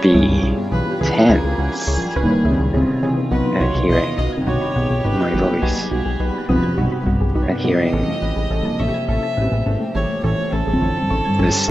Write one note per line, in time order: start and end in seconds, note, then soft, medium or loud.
0.00 0.39 C#5 loud
0.00 0.11 B5 loud
0.14 0.25 C#2 loud
0.14 0.31 C#4 medium
0.14 0.31 E4 medium
0.14 0.31 G#4 medium
0.14 0.25 E5 medium
0.29 0.39 C#2 medium
0.29 0.40 G#4 medium
0.43 0.54 B1 medium
0.43 0.60 C#4 medium
0.43 0.54 C#4 medium
0.43 0.60 E4 medium
0.43 0.60 G#4 medium
0.58 0.68 B3 medium
0.72 0.83 B1 loud
0.72 0.83 E3 medium
0.72 0.89 C#4 medium
0.72 0.89 E4 medium
0.72 0.89 G#4 medium
0.72 0.99 B4 loud
0.86 0.97 B3 medium
1.01 1.11 C#2 loud
1.01 1.12 E3 medium
1.01 1.18 C#4 medium
1.01 1.18 E4 medium
1.01 1.18 G#4 loud
1.01 1.31 B4 loud
1.15 1.26 B3 medium
1.29 1.40 C#2 loud
1.29 1.41 C#4 medium
1.29 1.47 C#4 medium
1.29 1.47 E4 medium
1.29 3.03 G#4 loud
1.29 1.47 G#4 medium
1.44 1.55 C#2 medium
1.44 1.55 G#4 medium
1.58 1.69 C#2 loud
1.58 1.76 C#4 medium
1.58 1.76 E4 medium
1.58 1.76 F#4 medium
1.73 1.84 B5 medium
1.87 1.98 C#2 loud
1.87 2.05 C#4 medium
1.87 2.05 E4 medium
1.87 2.05 G#4 medium
1.87 1.98 C#6 loud
2.02 2.13 G#6 medium
2.16 2.27 C#2 loud
2.16 2.33 C#4 loud
2.16 2.33 E4 loud
2.16 2.33 B4 loud
2.31 2.42 B5 loud
2.45 2.56 C#2 loud
2.45 2.62 C#4 medium
2.45 2.62 E4 medium
2.45 2.62 G#4 loud
2.45 2.56 E5 medium
2.59 2.70 C#2 loud
2.59 2.70 G#4 medium
2.74 2.85 C#2 loud
2.74 2.85 C#4 medium
2.74 2.91 C#4 medium
2.74 2.91 E4 medium
2.74 2.91 G#4 loud
2.88 2.99 B3 medium
3.03 3.13 C#3 medium
3.03 3.14 E3 medium
3.03 3.20 C#4 medium
3.03 3.20 E4 medium
3.03 3.20 G#4 medium
3.17 3.28 B3 medium
3.31 3.42 B1 loud
3.31 3.43 F#3 medium
3.31 3.49 B3 loud
3.31 3.49 D#4 medium
3.31 3.49 F#4 loud
3.31 3.62 B4 loud
3.46 3.57 B3 medium
3.60 3.71 B1 loud
3.60 3.78 B3 medium
3.60 3.71 D#4 medium
3.60 3.78 D#4 medium
3.60 3.78 F#4 medium
3.60 3.89 C#5 loud
3.75 3.85 B1 medium
3.75 3.86 G#4 loud
3.89 4.00 B1 loud
3.89 4.07 B3 medium
3.89 4.07 D#4 medium
3.89 4.07 F#4 medium
3.89 4.16 D#5 loud
4.04 4.15 B5 medium
4.18 4.29 B1 loud
4.18 4.35 B3 medium
4.18 4.35 D#4 medium
4.18 4.35 F#4 medium
4.18 4.31 D#5 loud
4.18 4.29 D#6 loud
4.32 4.43 G#6 medium
4.47 4.58 B1 loud
4.47 4.64 B3 medium
4.47 4.64 D#4 medium
4.47 4.64 F#4 loud
4.47 5.06 C#5 loud
4.61 4.72 B5 loud
4.76 4.86 B1 loud
4.76 4.93 B3 medium
4.76 4.93 D#4 medium
4.76 4.93 G#4 medium
4.76 4.87 F#5 medium
4.90 5.01 B1 loud
4.90 5.01 G#4 medium
5.05 5.15 G#1 loud
5.05 5.22 B3 medium
5.05 5.16 D#4 medium
5.05 5.22 D#4 medium
5.05 5.22 F#4 medium
5.05 5.64 B4 medium
5.19 5.30 B3 medium
5.33 5.44 G#1 medium
5.33 5.44 F#3 medium
5.33 5.51 B3 medium
5.33 5.51 D#4 medium
5.33 5.51 F#4 medium
5.48 5.59 B3 medium
5.62 5.73 B1 loud
5.62 5.73 F#3 medium
5.62 5.80 B3 medium
5.62 5.80 D#4 medium
5.62 5.80 F#4 loud
5.62 5.90 G#4 medium
5.77 5.88 B3 medium
5.91 6.02 B1 loud
5.91 6.08 B3 medium
5.91 6.02 D#4 medium
5.91 6.08 D#4 medium
5.91 6.08 F#4 medium
5.91 6.21 G#4 medium
6.06 6.16 B1 medium
6.06 6.17 G#4 loud
6.20 6.31 B1 loud
6.20 6.37 B3 medium
6.20 6.37 D#4 medium
6.20 6.37 F#4 medium
6.20 6.48 B4 medium
6.34 6.45 B5 medium
6.49 6.60 B1 medium
6.49 6.66 B3 medium
6.49 6.66 D#4 medium
6.49 6.66 F#4 medium
6.49 7.03 B4 medium
6.49 6.60 D#6 loud
6.63 6.74 G#6 medium
6.78 6.88 B1 loud
6.78 6.95 B3 medium
6.78 6.95 D#4 medium
6.78 6.95 F#4 loud
6.92 7.03 B5 loud
7.06 7.17 B1 loud
7.06 7.24 B3 medium
7.06 7.24 D#4 medium
7.06 7.24 F#4 medium
7.06 7.17 F#5 medium
7.21 7.32 B1 loud
7.21 7.32 G#4 medium
7.35 7.46 B1 loud
7.35 7.53 B3 medium
7.35 7.46 D#4 medium
7.35 7.53 D#4 medium
7.35 7.53 F#4 medium
7.35 7.44 B4 medium
7.42 7.51 C#5 medium
7.50 7.61 B3 medium
7.50 7.66 B4 medium
7.64 7.75 B2 loud
7.64 7.75 F#3 medium
7.64 7.81 B3 medium
7.64 7.81 D#4 medium
7.64 7.81 F#4 medium
7.64 8.81 D#5 loud
7.79 7.90 B3 medium
7.93 8.04 A1 loud
7.93 8.04 E3 medium
7.93 8.10 C#4 medium
7.93 8.10 E4 medium
7.93 8.10 A4 loud
8.07 8.18 A3 medium
8.22 8.33 A1 loud
8.22 8.33 C#4 medium
8.22 8.39 C#4 medium
8.22 8.39 E4 medium
8.22 8.39 B4 medium
8.36 8.47 A1 loud
8.36 8.47 G#4 medium
8.51 8.61 A1 loud
8.51 8.68 C#4 medium
8.51 8.68 E4 medium
8.51 8.68 A4 medium
8.65 8.76 A5 medium
8.80 8.90 A1 loud
8.80 8.97 C#4 medium
8.80 8.97 E4 medium
8.80 8.97 A4 medium
8.80 9.08 E5 loud
8.80 8.91 C#6 loud
8.94 9.05 G#6 medium
9.08 9.19 A1 loud
9.08 9.26 C#4 medium
9.08 9.26 E4 medium
9.08 9.26 A4 loud
9.08 9.62 E5 loud
9.23 9.34 A5 loud
9.37 9.48 A1 medium
9.37 9.55 C#4 medium
9.37 9.55 E4 medium
9.37 9.55 B4 medium
9.37 9.48 E5 medium
9.52 9.62 A1 loud
9.52 9.63 G#4 medium
9.66 9.77 G#1 medium
9.66 9.77 C#4 medium
9.66 9.83 C#4 medium
9.66 9.83 E4 medium
9.66 9.83 A4 medium
9.81 9.92 A3 medium
9.95 10.06 G#1 medium
9.95 10.06 E3 medium
9.95 10.12 C#4 medium
9.95 10.12 E4 medium
9.95 10.12 A4 medium
9.95 10.22 C#5 loud
10.09 10.20 A3 medium
10.24 10.35 A1 loud
10.24 10.35 E3 medium
10.24 10.41 C#4 loud
10.24 10.41 E4 medium
10.24 10.41 A4 loud
10.24 10.54 C#5 loud
10.38 10.49 A3 medium
10.53 10.63 A1 loud
10.53 10.64 C#4 medium
10.53 10.70 C#4 medium
10.53 10.70 E4 medium
10.53 10.70 A4 medium
10.53 11.70 A4 loud
10.67 10.78 A1 loud
10.67 10.78 G#4 medium
10.81 10.92 A1 loud
10.81 10.99 C#4 medium
10.81 10.99 E4 medium
10.81 10.99 A4 medium
10.96 11.07 A5 medium
11.10 11.21 A1 medium
11.10 11.28 C#4 medium
11.10 11.28 E4 medium
11.10 11.28 A4 medium
11.10 11.21 C#6 loud
11.25 11.36 G#6 medium
11.39 11.50 A1 loud
11.39 11.56 C#4 loud
11.39 11.56 E4 loud
11.39 11.56 A4 loud
11.54 11.65 A5 loud